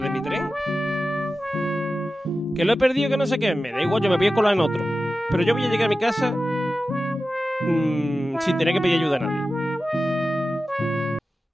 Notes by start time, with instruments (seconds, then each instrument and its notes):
Already playing: tine electric piano D3 G3 C4 D4, muted trumpet G4
0.24 muted trumpet A4
0.52 muted trumpet D5
0.66 tine electric piano D3 G3 C4 F#4
1.39 muted trumpet C#5
1.53 tine electric piano D#3 G#3 C#4 F4
2.25 tine electric piano D#3 G#3 C#4 F4
2.97 tine electric piano D#3 G#3 C#4 G#4
3.72 muted trumpet G4
3.84 tine electric piano A#2 D#3 G#3 C#4 F4
3.99 muted trumpet G4
4.57 tine electric piano A#2 D#3 G#3 C#4 F4, muted trumpet A#4
5.29 tine electric piano A#2 D#3 G#3 C#4 D#4
5.44 muted trumpet G#4
6.03 muted trumpet A4
6.17 tine electric piano C#3 F#3 B3 D#4
6.32 muted trumpet B4
6.88 tine electric piano C#3 F#3 B3 C#4, muted trumpet C#5
7.19 muted trumpet C5
7.60 tine electric piano C3 F3 A#3 D#4
8.34 muted trumpet E4
8.48 tine electric piano C#3 F#3 B3 E4
8.65 muted trumpet F#4
9.20 tine electric piano C#3 F#3 B3 D#4, muted trumpet G#4
9.50 muted trumpet A#4
9.81 muted trumpet D#5
9.93 tine electric piano C#3 F#3 B3 E4
10.68 muted trumpet C#5
10.79 tine electric piano A#2 D#3 G#3 C#4 F4